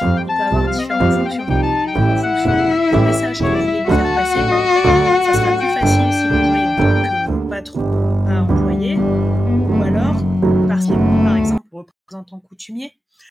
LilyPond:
<<
  \new Staff \with { instrumentName = "Bandoneon" } { \time 4/4 \key f \mixolydian \tempo 4 = 124 f''16 g''16 a''8. f''16 ees''16 f''8. g''32 f''32 g''16 g''16 a''8 g''16~ | g''8 fis''8 fis''8 e''4. cis''16 d''16 e''8 | fis''16 a''16 fis''8. ees''8 d''8. fis''4 g''8~ | g''2. r4 |
\key g \major r1 | r1 | }
  \new Staff \with { instrumentName = "Cello" } { \time 4/4 \key f \mixolydian c'2. ees'4 | e'2. e'4 | fis'1 | d'2.~ d'8 r8 |
\key g \major r4 g16 fis16 g2 b8 | a16 g16 a8 fis4. a4. | }
  \new Staff \with { instrumentName = "Grand piano" } { \clef bass \time 4/4 \key f \mixolydian << { <f, f g c' g'>8 r8 <c, c f g c' g'>8 r8 <f, f g c' g'>8 r8 <c, c f g c' g'>8 r8 | <a,, a, e a cis' g'>8 r8 <e,, e, e a cis' g'>8 r8 <a,, a, e a cis' g'>8 r8 <e,, e, e a cis' g'>8 r8 | <d, d fis a d' a'>8 r8 <a,, a, fis a d' a'>8 r8 <d, d fis a d' a'>8 r8 <a,, a, fis a d' a'>8 r8 | <g,, g, g bes d' a'>8 r8 <d, d g bes d' a'>8 r8 <g,, g, g bes d' a'>8 r8 <d, d g bes d' a'>8 r8 |
\key g \major <g,, g, e b d' g'>4. <d, d e b d' g'>8 r8 <g,, g, e b d' g'>4. | <fis, dis fis a b fis'>4. <fis, dis fis a b fis'>8 r8 <fis, dis fis a b fis'>4. | } \\ { r1 | r1 | r1 | r1 |
r2. r8 r32 ees,32 e,32 f,32 | r2. r8 r32 cis,32 d,32 r32 | } >> }
  \new Staff \with { instrumentName = "Double bass" } { \clef bass \time 4/4 \key f \mixolydian f,8 r8 c,8 r8 f,8 r8 c,8 r8 | a,,8 r8 e,,8 r8 a,,8 r8 e,,8 r8 | d,8 r8 a,,8 r8 d,8 r8 a,,8 r8 | g,,8 r8 d,8 r8 g,,8 r8 d,8 r8 |
\key g \major g,,4. d,8 r8 g,,4. | fis,,4. fis,,8 r8 fis,,4 d,8 | }
>>